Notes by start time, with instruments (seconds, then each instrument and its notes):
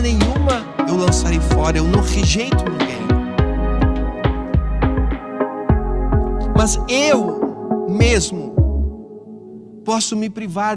Already playing: 808-style bass C#2, ambient pad E3 C#4 D#5
0.21 synth stab C#4 D#4 E4, kick, snare, clap
0.35 808-style bass D#2, cross-stick
0.50 snare, closed hi-hat
0.79 synth stab C#4 D#4 E4
1.07 808-style bass B1, ambient pad F#3 B3, synth stab B3 D#4 F#4, kick, closed hi-hat
1.51 synth stab B3 D#4 F#4, kick
1.65 closed hi-hat
1.94 808-style bass B1, synth stab B3 D#4 F#4, kick
2.23 kick, closed hi-hat
2.52 synth stab B3 D#4 F#4, kick
2.67 cross-stick
2.81 snare, clap, closed hi-hat
3.09 synth stab B3 D#4 F#4, kick
3.38 808-style bass G#1, synth stab C4 D#4 G#4, ambient pad C4 G#4, kick, closed hi-hat
3.81 synth stab C4 D#4 G#4, kick
3.96 closed hi-hat
4.25 808-style bass A1, synth stab C4 D#4 G#4, kick, snare, clap
4.54 808-style bass G#1, kick, closed hi-hat
4.82 synth stab C4 D#4 G#4, kick, snare, clap
4.97 808-style bass A1, cross-stick
5.12 snare, closed hi-hat
5.40 synth stab C4 D#4 G#4
5.69 808-style bass F#1, synth stab A3 F#4 G#4, ambient pad A3 F#4, kick, closed hi-hat
6.12 synth stab A3 F#4 G#4, kick
6.27 closed hi-hat
6.55 808-style bass F#1, synth stab A3 F#4 G#4, kick
6.85 closed hi-hat
7.13 synth stab A3 F#4 G#4, snare
7.28 cross-stick
7.42 snare, clap, closed hi-hat
7.71 synth stab A3 F#4 G#4
8.00 808-style bass C#2, synth stab C#4 D#4 E4, kick, snare
8.57 808-style bass C#2, synth stab C#4 D#4 E4, kick, crash